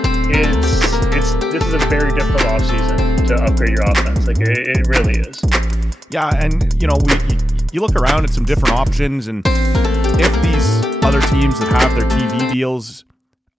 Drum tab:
CC |--------------------------------|--------------------------------|--------------------------------|--------------------------------|
HH |x-x-x-x-x-x-xxxxx-x-x-x-x-x-x-x-|x-x-x-x-x-x-o---x-x-x-x-x-x-x---|x-x-x-x-x-x-xxxxx-x-x-x-x-x-x-x-|x-x-x-x-x-x-xxxxx-x-x-x-x-x-x-x-|
CP |----------------x---------------|----x-----------x---------------|----------------x---------------|----x-----------x---------------|

CC |--------------------------------|--------------------------------|x-------------------------------|--------------------------------|
HH |x-x-x-x-x-x-xxxxx-x-x-x-x-x-x-x-|x-x-x-x-x-x-o---x-x-x-x---------|x-x-x-x-x-x-xxxxx-x-x-x-x-x-x-x-|x-x-x-x-x-x-xxxxx-x-x-x-x-x-x-x-|
CP |----------------x---------------|----x-----------x---------------|----------------x---------------|----x-----------x---------------|